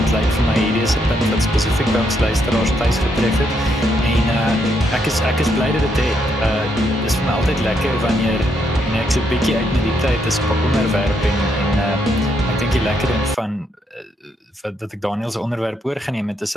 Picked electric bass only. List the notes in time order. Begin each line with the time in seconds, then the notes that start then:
Already playing: D#1
0.24 D#1
0.40 D#1
0.56 G#1
0.89 G#1
1.21 G#2
1.38 G#1
1.54 G#1
1.71 G#1
1.86 F1
2.20 F#1
2.52 F#1
2.85 F#1
3.01 F#1
3.17 A#1
3.34 C#2
3.49 C#2
3.82 C#2
3.99 C#2
4.15 C#2
4.31 C#2
4.48 G#1
4.80 G#1
4.97 G#1
5.13 D#2
5.46 G#1
5.63 G#1
5.79 F#1
5.96 C#2
6.12 C#2
6.28 C#2
6.45 G#2
6.77 C#2
6.94 C#2
7.11 B1
7.27 F1
7.43 F#1
7.60 F#1
7.76 C#2
8.08 F#1
8.25 F#1
8.43 D#1
8.58 D#1
8.76 F#1
8.91 F#1
9.09 C#2
9.43 F#1
9.60 F#1
9.75 D#1
9.91 D#1
10.08 G#1
10.24 G#1
10.41 D#2
10.73 G#1
10.90 G#1
11.07 F#1
11.23 C#2
11.40 C#2
11.56 C#2
11.73 G#2
12.07 C#2
12.23 C#2
12.40 B1
12.57 G#1
12.72 F#1
12.89 F#1
13.05 C#2